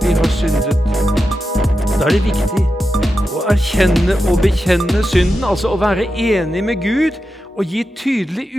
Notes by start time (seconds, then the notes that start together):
Already playing: G#4 B4 D#5 B5
0.01 G#1, open hi-hat
0.15 closed hi-hat
0.24 G#1, kick, snare, closed hi-hat
0.38 G#1
0.48 open hi-hat
0.62 closed hi-hat
0.71 kick, closed hi-hat
0.85 G#1
0.94 open hi-hat
1.08 closed hi-hat, high woodblock
1.17 G#1, kick, snare, closed hi-hat
1.31 snare, closed hi-hat, high woodblock
1.41 open hi-hat
1.55 G#1, closed hi-hat
1.64 G#1, kick, closed hi-hat
1.78 closed hi-hat
1.87 open hi-hat
2.01 closed hi-hat
2.10 kick, snare, closed hi-hat
2.24 G#1
2.34 open hi-hat
2.48 closed hi-hat
2.57 kick, closed hi-hat
2.80 kick, open hi-hat
2.94 G#1, closed hi-hat, high woodblock
3.03 kick, snare, closed hi-hat
3.17 closed hi-hat, high woodblock
3.27 open hi-hat
3.41 closed hi-hat
3.50 kick, closed hi-hat
3.64 closed hi-hat
3.73 G#1, open hi-hat
3.87 closed hi-hat
3.96 G#1, kick, snare, closed hi-hat
4.10 G#1, open hi-hat
4.20 open hi-hat
4.34 F#1, closed hi-hat
4.43 kick, closed hi-hat
4.66 kick, open hi-hat
4.80 closed hi-hat, high woodblock
4.89 kick, snare, closed hi-hat
5.03 snare, closed hi-hat, high woodblock
5.13 D#1 F#4, kick, crash, impact
5.21 A#4
5.52 D#5
5.57 A#5